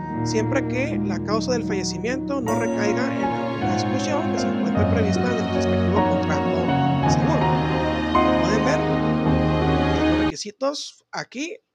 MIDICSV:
0, 0, Header, 1, 8, 480
1, 0, Start_track
1, 0, Key_signature, -5, "minor"
1, 0, Tempo, 783290
1, 1522, Tempo, 767263
1, 1523, Time_signature, 12, 3, 24, 8
1, 3922, Tempo, 729040
1, 6544, End_track
2, 0, Start_track
2, 0, Title_t, "Violin section"
2, 0, Program_c, 0, 48
2, 1518, Note_on_c, 0, 73, 41
2, 2921, Note_off_c, 0, 73, 0
2, 2950, Note_on_c, 0, 75, 46
2, 3678, Note_on_c, 0, 73, 49
2, 3689, Note_off_c, 0, 75, 0
2, 4385, Note_off_c, 0, 73, 0
2, 4400, Note_on_c, 0, 75, 51
2, 5845, Note_off_c, 0, 75, 0
2, 5853, Note_on_c, 0, 75, 58
2, 6544, Note_off_c, 0, 75, 0
2, 6544, End_track
3, 0, Start_track
3, 0, Title_t, "Violin section"
3, 0, Program_c, 1, 48
3, 1517, Note_on_c, 1, 65, 46
3, 2921, Note_off_c, 1, 65, 0
3, 2952, Note_on_c, 1, 66, 46
3, 3690, Note_off_c, 1, 66, 0
3, 3697, Note_on_c, 1, 66, 50
3, 4396, Note_off_c, 1, 66, 0
3, 4412, Note_on_c, 1, 65, 50
3, 5120, Note_on_c, 1, 63, 62
3, 5130, Note_off_c, 1, 65, 0
3, 5847, Note_on_c, 1, 68, 59
3, 5849, Note_off_c, 1, 63, 0
3, 6544, Note_off_c, 1, 68, 0
3, 6544, End_track
4, 0, Start_track
4, 0, Title_t, "Grand piano"
4, 0, Program_c, 2, 0
4, 0, Control_c, 2, 64, 127
4, 0, Note_on_c, 2, 63, 23
4, 0, Note_on_c, 2, 65, 21
4, 0, Note_on_c, 2, 66, 29
4, 90, Note_on_c, 2, 46, 27
4, 223, Note_off_c, 2, 63, 0
4, 320, Note_on_c, 2, 63, 26
4, 471, Note_off_c, 2, 46, 0
4, 562, Note_off_c, 2, 65, 0
4, 562, Note_on_c, 2, 65, 24
4, 705, Note_off_c, 2, 63, 0
4, 796, Note_on_c, 2, 63, 30
4, 800, Note_off_c, 2, 65, 0
4, 1036, Note_off_c, 2, 66, 0
4, 1036, Note_on_c, 2, 66, 25
4, 1181, Note_off_c, 2, 63, 0
4, 1285, Note_on_c, 2, 63, 26
4, 1427, Note_off_c, 2, 66, 0
4, 1510, Note_on_c, 2, 82, 50
4, 1518, Note_on_c, 2, 77, 39
4, 1520, Note_on_c, 2, 46, 41
4, 1524, Note_on_c, 2, 73, 36
4, 1525, Note_off_c, 2, 63, 0
4, 1535, Control_c, 2, 64, 0
4, 1659, Control_c, 2, 64, 127
4, 1764, Note_on_c, 2, 65, 37
4, 1964, Note_off_c, 2, 82, 0
4, 1968, Note_off_c, 2, 77, 0
4, 1971, Note_off_c, 2, 73, 0
4, 1989, Note_on_c, 2, 80, 54
4, 2006, Note_on_c, 2, 61, 35
4, 2139, Note_off_c, 2, 65, 0
4, 2210, Note_off_c, 2, 46, 0
4, 2213, Note_off_c, 2, 80, 0
4, 2229, Note_on_c, 2, 78, 58
4, 2235, Note_on_c, 2, 63, 29
4, 2382, Note_off_c, 2, 61, 0
4, 2465, Note_on_c, 2, 61, 35
4, 2473, Note_off_c, 2, 63, 0
4, 2683, Note_off_c, 2, 78, 0
4, 2704, Note_on_c, 2, 77, 48
4, 2711, Note_on_c, 2, 58, 32
4, 2849, Note_off_c, 2, 61, 0
4, 2929, Note_off_c, 2, 77, 0
4, 2939, Note_on_c, 2, 75, 57
4, 2949, Note_off_c, 2, 58, 0
4, 2949, Note_on_c, 2, 42, 59
4, 2959, Control_c, 2, 64, 0
4, 3082, Control_c, 2, 64, 127
4, 3195, Note_on_c, 2, 66, 38
4, 3413, Note_off_c, 2, 75, 0
4, 3437, Note_on_c, 2, 61, 41
4, 3439, Note_on_c, 2, 73, 54
4, 3593, Note_off_c, 2, 66, 0
4, 3667, Note_off_c, 2, 42, 0
4, 3669, Note_off_c, 2, 73, 0
4, 3697, Note_on_c, 2, 63, 43
4, 3698, Note_on_c, 2, 82, 67
4, 3703, Note_on_c, 2, 78, 46
4, 3704, Note_on_c, 2, 73, 49
4, 3828, Note_off_c, 2, 61, 0
4, 3916, Note_on_c, 2, 61, 45
4, 3928, Note_off_c, 2, 63, 0
4, 4144, Note_off_c, 2, 82, 0
4, 4147, Note_off_c, 2, 73, 0
4, 4147, Note_off_c, 2, 78, 0
4, 4155, Note_on_c, 2, 49, 50
4, 4164, Note_on_c, 2, 78, 73
4, 4305, Note_off_c, 2, 61, 0
4, 4388, Note_off_c, 2, 78, 0
4, 4389, Note_on_c, 2, 80, 64
4, 4400, Note_off_c, 2, 49, 0
4, 4409, Note_on_c, 2, 39, 61
4, 4417, Control_c, 2, 64, 0
4, 4522, Control_c, 2, 64, 127
4, 4620, Note_off_c, 2, 80, 0
4, 4642, Note_on_c, 2, 82, 71
4, 4644, Note_on_c, 2, 66, 48
4, 4886, Note_on_c, 2, 63, 46
4, 5029, Note_off_c, 2, 66, 0
4, 5098, Note_off_c, 2, 82, 0
4, 5125, Note_on_c, 2, 84, 75
4, 5126, Note_on_c, 2, 78, 58
4, 5129, Note_on_c, 2, 65, 38
4, 5130, Note_on_c, 2, 75, 59
4, 5271, Note_off_c, 2, 63, 0
4, 5369, Note_off_c, 2, 65, 0
4, 5370, Note_on_c, 2, 63, 50
4, 5613, Note_on_c, 2, 60, 44
4, 5756, Note_off_c, 2, 63, 0
4, 5828, Note_off_c, 2, 39, 0
4, 5856, Note_on_c, 2, 39, 57
4, 5998, Note_off_c, 2, 60, 0
4, 6091, Note_on_c, 2, 66, 54
4, 6338, Note_on_c, 2, 63, 54
4, 6469, Note_off_c, 2, 66, 0
4, 6544, Note_off_c, 2, 39, 0
4, 6544, Note_off_c, 2, 63, 0
4, 6544, Note_off_c, 2, 75, 0
4, 6544, Note_off_c, 2, 78, 0
4, 6544, Note_off_c, 2, 84, 0
4, 6544, End_track
5, 0, Start_track
5, 0, Title_t, "Clarinet"
5, 0, Program_c, 3, 71
5, 0, Note_on_c, 3, 63, 48
5, 1247, Note_off_c, 3, 63, 0
5, 6544, End_track
6, 0, Start_track
6, 0, Title_t, "Viola section"
6, 0, Program_c, 4, 48
6, 1526, Note_on_c, 4, 61, 35
6, 2209, Note_off_c, 4, 61, 0
6, 2227, Note_on_c, 4, 60, 42
6, 2946, Note_off_c, 4, 60, 0
6, 2956, Note_on_c, 4, 58, 49
6, 4409, Note_off_c, 4, 58, 0
6, 4409, Note_on_c, 4, 60, 50
6, 5114, Note_off_c, 4, 60, 0
6, 5136, Note_on_c, 4, 60, 53
6, 5368, Note_off_c, 4, 60, 0
6, 5379, Note_on_c, 4, 56, 56
6, 5616, Note_off_c, 4, 56, 0
6, 5618, Note_on_c, 4, 58, 62
6, 5856, Note_off_c, 4, 58, 0
6, 5871, Note_on_c, 4, 60, 56
6, 6101, Note_off_c, 4, 60, 0
6, 6111, Note_on_c, 4, 61, 63
6, 6337, Note_off_c, 4, 61, 0
6, 6341, Note_on_c, 4, 63, 62
6, 6544, Note_off_c, 4, 63, 0
6, 6544, End_track
7, 0, Start_track
7, 0, Title_t, "Cello section"
7, 0, Program_c, 5, 48
7, 77, Note_on_c, 5, 58, 38
7, 551, Note_off_c, 5, 58, 0
7, 559, Note_on_c, 5, 56, 28
7, 789, Note_on_c, 5, 54, 31
7, 794, Note_off_c, 5, 56, 0
7, 1517, Note_off_c, 5, 54, 0
7, 1523, Note_on_c, 5, 46, 42
7, 2207, Note_off_c, 5, 46, 0
7, 2233, Note_on_c, 5, 44, 47
7, 2934, Note_off_c, 5, 44, 0
7, 2946, Note_on_c, 5, 42, 47
7, 3687, Note_off_c, 5, 42, 0
7, 3688, Note_on_c, 5, 41, 48
7, 4405, Note_off_c, 5, 41, 0
7, 4412, Note_on_c, 5, 39, 49
7, 6540, Note_off_c, 5, 39, 0
7, 6544, End_track
8, 0, Start_track
8, 0, Title_t, "Drums"
8, 1520, Note_on_c, 9, 81, 27
8, 1582, Note_off_c, 9, 81, 0
8, 6544, End_track
0, 0, End_of_file